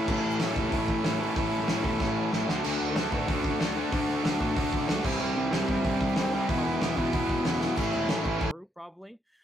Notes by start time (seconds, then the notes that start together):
Already playing: A4
0.07 A1 A2 E3 A3 C#4 E4 A4, kick, crash
0.25 A1
0.39 A1 A2 E3 A3 C#4 E4 A4, snare, open hi-hat
0.54 E1 A2 E3 A3 C#4 E4 A4, kick
0.71 A1 A2 E3 A3 C#4 E4 A4, kick, open hi-hat
0.88 kick
1.03 A1 A2 E3 A3 C#4 E4 A4, snare, open hi-hat
1.19 A2 E3 A3 C#4 E4 A4
1.35 A1 A2 E3 A3 C#4 E4 A4, kick, open hi-hat
1.52 A1
1.68 A1 A2 E3 A3 C#4 E4 A4, snare, open hi-hat
1.83 E1 A2 E3 A3 C#4 E4 A4, kick
2.00 A1 A2 E3 A3 C#4 E4 A4, kick, snare
2.31 A1 A2 E3 A3 C#4 E4 A4, snare
2.47 D2 D3 A3 D4 F#4 A4, snare
2.64 D2 D3 A3 D4 F#4 A4, splash, crash
2.81 D2
2.96 D2 D3 A3 D4 F#4 A4, snare, open hi-hat
3.11 A1 D3 A3 D4 F#4 A4, kick
3.28 D2 D3 A3 D4 F#4 A4, kick, open hi-hat
3.44 kick
3.60 D2 D3 A3 D4 F#4 A4, snare, open hi-hat
3.76 D3 A3 D4 F#4 A4
3.92 D2 D3 A3 D4 F#4 A4, kick, open hi-hat
4.08 D2
4.24 D2 D3 A3 D4 F#4 A4, snare, open hi-hat
4.40 A1 D3 A3 D4 F#4 A4, kick
4.55 D2 D3 A3 D4 F#4 A4, kick, open hi-hat
4.73 kick
4.88 C#2 D3 A3 D4 F#4 A4, snare, open hi-hat
5.03 C2 C3 E3 G3 C4 E4, kick, crash
5.19 C2 C3 E3 G3 C4 E4
5.36 C2
5.51 C2 C3 E3 G3 C4 E4, snare, open hi-hat
5.68 G1 C3 E3 G3 C4 E4, kick
5.83 C2 C3 E3 G3 C4 E4, kick, open hi-hat
6.01 kick
6.15 C2 C3 E3 G3 C4 E4, snare, open hi-hat
6.32 C3 E3 G3 C4 E4
6.48 E1 E2 B2 E3 G#3 B3 E4, kick, open hi-hat
6.66 E1
6.80 E1 E2 B2 E3 G#3 B3 E4, snare, open hi-hat
6.97 B1 E2 B2 E3 G#3 B3 E4, kick
7.12 E1 E2 B2 E3 G#3 B3 E4, kick, open hi-hat
7.29 kick
7.45 E1 E2 B2 E3 G#3 B3 E4, snare, open hi-hat
7.60 E2 B2 E3 G#3 B3 E4, snare
7.76 A1 A2 E3 A3 C#4 E4, kick, crash
7.93 E1, crash
8.09 A1 A2 E3 A3 C#4 E4, snare, crash
8.25 A2 E3 A3 C#4 E4, kick, crash
8.40 A1 A2 E3 A3 C#4 E4, kick, crash